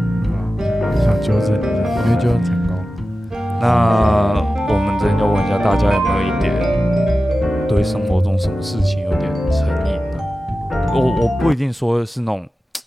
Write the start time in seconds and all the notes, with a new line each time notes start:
Already playing: A#1 D3 G3 C4 F4 A#4
0.24 A1
0.58 G1 G3 D#5
0.81 D3 G3 C4 F4 A#4
0.92 A#1 G3
0.97 D5
1.15 muted upright bass stroke
1.26 C2 C3 D#3 F3 A#3 D#4 A4
1.32 C5
1.61 D2 C3 F3 G3 A#3 D#4 A4 D#5
1.84 A#3 F5
1.95 D#2 D3 G3 C4 F4 A#4
2.29 F2
2.64 G2
2.98 A2
3.31 G2 A#3 G5
3.65 F2 A#3 F5
3.88 F3 A#3 D#4 A4 D#5, muted upright bass stroke
3.99 D#2 G3
4.04 D#5
4.34 D2 A#3 G5
4.55 C4 A5
4.67 C2 D4 A#5
5.00 G1 D#3 A3 C4 D4
5.04 G4 C5 A5
5.35 A1 A#3 G5
5.58 F3 A#3 D#4 A4 D5
5.70 A#1 D4 A#5
5.91 D#4 C6, muted upright bass stroke
6.05 C2 D#3 G#3 A#3 C#4 F#4 B4 F5
6.27 D3 G3 C4 F4 A#4
6.40 A1 G3 D#5
6.60 F3 D5
6.74 A#1
6.91 F3 D5
6.95 G3 D#5
7.06 C2 G3 D5
7.29 D#3 C5
7.41 D2 D#3 A3 C4 D4 F#4
7.76 A2
8.10 F#2
8.43 G#2 D#3 C4 D4 F#4 A4
8.79 G2 D5
9.11 E2 D3 G3 C4 F4 A4
9.35 C5
9.47 D2 E5
9.68 E3 D4 G4 A4 A#4
9.81 C2
9.86 D5
10.15 G1
10.19 G5
10.48 A1
10.60 G1
10.70 F1 E3 D4 G4 A4 A#4 F5
10.83 A#1
10.88 A5
11.17 C2
11.22 F5
11.39 C3 F3 A#3 E4 G4